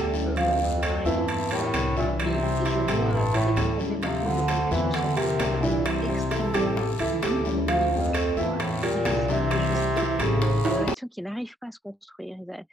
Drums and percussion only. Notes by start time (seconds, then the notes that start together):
0.14 short guiro
0.36 high timbale, long guiro
0.82 high timbale, short guiro, claves
1.05 short guiro
1.28 high timbale, long guiro
1.51 high timbale
1.74 high timbale, low timbale, short guiro, claves
1.97 short guiro
2.19 high timbale, long guiro, claves
2.65 high timbale, short guiro
2.88 high timbale, short guiro, claves
3.11 long guiro
3.34 high timbale
3.56 high timbale, low timbale, short guiro, claves
3.79 short guiro
4.02 high bongo, high timbale, long guiro
4.48 high bongo, high timbale, short guiro, claves
4.71 short guiro
4.94 high bongo, high timbale, long guiro
5.17 high timbale
5.39 high bongo, low bongo, high timbale, low timbale, short guiro, claves
5.63 short guiro
5.85 high bongo, high timbale, long guiro, claves
6.09 high bongo
6.31 high bongo, high timbale, short guiro
6.54 high timbale, short guiro, claves
6.77 high bongo, long guiro
6.99 high bongo, high timbale
7.22 high bongo, low bongo, high timbale, short guiro, claves
7.45 high bongo, short guiro
7.68 high bongo, high timbale, long guiro
8.13 high bongo, high timbale, short guiro, claves
8.37 short guiro
8.60 high bongo, high timbale, long guiro
8.83 high timbale
9.05 high bongo, low bongo, high timbale, low timbale, short guiro, claves
9.28 short guiro
9.51 high bongo, high timbale, long guiro, claves
9.74 high bongo
9.97 high bongo, high timbale, short guiro
10.19 high timbale, short guiro, claves
10.42 high bongo, high timbale, long guiro
10.65 high bongo, high timbale
10.88 high bongo, low bongo, low timbale, short guiro, claves